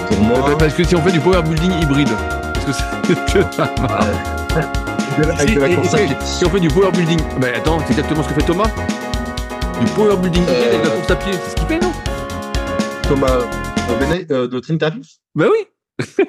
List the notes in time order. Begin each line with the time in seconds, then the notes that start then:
Already playing: D#3 F#3 E5 F5 F#5 G#5
0.00 D#4 F#4 A#4 F5
0.11 D#2, snare
0.22 D#4 F#4 A#4 F5, closed hi-hat
0.35 C#2, closed hi-hat
0.48 closed hi-hat
0.58 D#2 D#4 F#4 A#4 D#5, kick, closed hi-hat
0.72 closed hi-hat
0.84 kick, closed hi-hat
0.95 F2 D#4 F#4 A#4 F5, closed hi-hat
1.08 snare
1.20 D#4 F#4 A#4 F5, closed hi-hat
1.33 D#2, kick, closed hi-hat
1.45 closed hi-hat
1.57 F2, kick, closed hi-hat
1.69 D#2 D#4 F#4 A#4 F5, closed hi-hat
1.82 kick, closed hi-hat
1.93 C#2 D#4 F#4 A#4 F5, closed hi-hat
2.06 A#5, snare
2.18 D#2 D#4 F#4 A#4 F5, closed hi-hat
2.30 C#2 F5, closed hi-hat
2.43 D#2, closed hi-hat
2.54 F2 C#3 G#3 C#4 F4 G#4 F5, kick, closed hi-hat
2.67 closed hi-hat
2.79 kick, closed hi-hat
2.91 G#2 C#4 F4 G#4 F5, closed hi-hat
3.04 snare
3.15 C#4 F4 G#4 F5, closed hi-hat
3.28 F2, kick, closed hi-hat
3.41 closed hi-hat
3.52 closed hi-hat
3.65 C#4 F4 G#4 F5, closed hi-hat
3.77 G#2, kick, closed hi-hat
3.89 C#4 F4 G#4 F5, closed hi-hat
4.01 F2, snare
4.13 C#4 F4 G#4 F5, closed hi-hat
4.25 D#2, closed hi-hat
4.38 closed hi-hat
4.49 F2 C#4 F4 G#4 F5, kick, closed hi-hat
4.62 closed hi-hat
4.75 kick, closed hi-hat
4.87 G#2 C#4 F4 G#4 F5, closed hi-hat
4.99 snare
5.11 C#4 F4 G#4 F5, closed hi-hat
5.23 F2, kick, closed hi-hat
5.36 closed hi-hat
5.48 kick, closed hi-hat
5.60 C#4 F4 G#4 F5, closed hi-hat
5.72 G#2, closed hi-hat
5.84 C#4 F4 G#4 F5, closed hi-hat
5.96 F2, snare
6.08 C#4 F4 G#4 F5, closed hi-hat
6.20 C#2, closed hi-hat
6.33 closed hi-hat
6.45 D#2 B2 B3 F#4 G#4 D#5, kick, closed hi-hat
6.57 closed hi-hat
6.70 kick, closed hi-hat
6.82 F2 B3 F#4 G#4 D#5, closed hi-hat
6.94 snare
7.06 B3 F#4 G#4 D#5, closed hi-hat
7.18 D#2, kick, closed hi-hat
7.30 closed hi-hat
7.42 closed hi-hat
7.55 B3 F#4 G#4 C#5, closed hi-hat
7.66 F2, kick, closed hi-hat
7.79 B3 F#4 G#4 D#5, closed hi-hat
7.91 D#2, snare
8.03 B3 F#4 G#4 D#5, closed hi-hat
8.15 C#2, closed hi-hat
8.28 closed hi-hat
8.40 D#2 B3 F#4 G#4 D#5, kick, closed hi-hat
8.52 closed hi-hat
8.65 kick, closed hi-hat
8.76 F2 B3 F#4 G#4 D#5, closed hi-hat
8.89 snare
9.01 B3 F#4 G#4 D#5, closed hi-hat
9.14 D#2, kick, closed hi-hat
9.26 closed hi-hat
9.37 kick, closed hi-hat
9.50 B3 F#4 G#4 D#5, closed hi-hat
9.61 F2, kick, closed hi-hat
9.74 B3 F#4 G#4 D#5, closed hi-hat
9.86 D#2, snare
9.98 B3 F#4 G#4 C#5, closed hi-hat
10.11 F1, closed hi-hat
10.23 closed hi-hat
10.35 F#1 A#2 G#3 A#3 F#4 G#4 C#5, kick, crash
10.48 closed hi-hat
10.60 A#3 F#4 G#4 C#5, closed hi-hat
10.71 G#1 A#3 F#4 G#4 C#5, closed hi-hat
10.84 snare
10.96 closed hi-hat
11.09 F#1 A#3 F#4 G#4 C#5, kick, closed hi-hat
11.21 closed hi-hat
11.32 closed hi-hat
11.45 closed hi-hat
11.57 G#1 F#5, kick, closed hi-hat
11.69 closed hi-hat
11.81 F#1 G#5, snare
11.94 closed hi-hat
12.06 F1 C#3 G#3 C#4 F4 C#5, kick, open hi-hat
12.18 closed hi-hat
12.30 F1, closed hi-hat
12.42 closed hi-hat
12.55 G#3 C#4 F4 C#5, kick, closed hi-hat
12.66 F1 G#3 C#4 F4 C#5, closed hi-hat
12.79 snare
12.91 closed hi-hat
13.04 G#1 G#3 C#4 F4 C#5, kick, closed hi-hat
13.16 closed hi-hat
13.28 kick, closed hi-hat
13.40 closed hi-hat
13.52 F1, closed hi-hat
13.64 closed hi-hat
13.77 F1 F5, snare
13.89 G#3 C#4 F4 C#5, closed hi-hat
14.01 C#2 A#5, open hi-hat